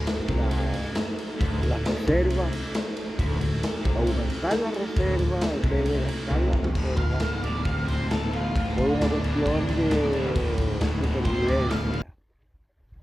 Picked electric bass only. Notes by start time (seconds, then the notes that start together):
0.28 C2
1.41 D1
1.62 D1
2.07 C2
3.19 D1
3.41 D1
3.86 C2
4.97 D1
5.19 D1
5.64 C2
6.31 C2
6.75 D1
6.97 D1
7.21 D1
7.43 D1
7.65 D1
7.88 D1
8.11 D1
8.56 D1
8.78 D1
9.01 D1
9.23 D1
9.45 D1
9.68 D1
9.90 D1
10.36 D1
10.58 D1
10.81 D1
11.02 D1
11.26 D1
11.48 D1
11.71 D1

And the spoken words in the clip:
las reservas, aumentar las reservas en vez de gastar las reservas por una cuestión de supervivencia.